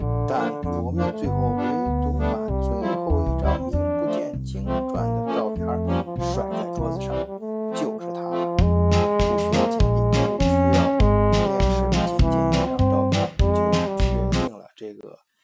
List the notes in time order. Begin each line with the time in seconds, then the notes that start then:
0.00 A#1 D3
0.36 F3 A#3 D4
0.63 F2 D3
0.97 F3 A#3 D4
1.12 A3
1.24 G1 B3
1.57 G3 B3 D4
1.86 D2
2.11 B3
2.19 G3 A3 B3 D4
2.48 C2 G3
2.81 F3 G3 C4 E4
3.10 E2 E3
3.26 C2
3.43 D2 G3 C4 E4
3.58 E2 C4
3.72 F2 D4
4.05 F3 A3 C4
4.33 C2
4.65 F3 A3 C4
4.95 A#1 A#3
5.26 F3 A#3 C#4
5.31 A3
5.56 F2 A3
5.86 F3 A#3 C#4
5.91 G3
6.05 F3
6.16 C2 F3
6.34 G3
6.49 F3 A3 C4
6.63 F3
6.77 C2 E3
6.96 G3
7.09 E3 G3 C4
7.27 G3
7.40 A3
7.71 F3 A3 C4
8.00 F3
8.31 F3 A3 C4
8.59 F2 G#3, kick
8.91 F3 G#3 C4, snare
9.19 F2, kick, snare
9.37 snare
9.52 F3 G#3 A#3 C4, snare
9.80 A#1 G#3, kick
10.13 F3 A#3 C#4, snare
10.39 F2 C#4, kick, snare
10.73 F3 A#3 C#4, snare
11.00 G#1 G#3, kick
11.33 F3 G#3 C4, snare
11.46 G3
11.60 B1, kick, snare
11.92 F3 G#3 C4, snare
12.19 C2 E3, kick
12.52 E3 G3 C4, snare
12.66 C4
12.78 G2 C4, kick
13.12 E3 G3 C4, snare
13.39 F2 G#3, kick
13.73 F3 G#3 C4, snare
13.87 G3
14.00 B1, kick, snare
14.32 F3 G#3 C4, snare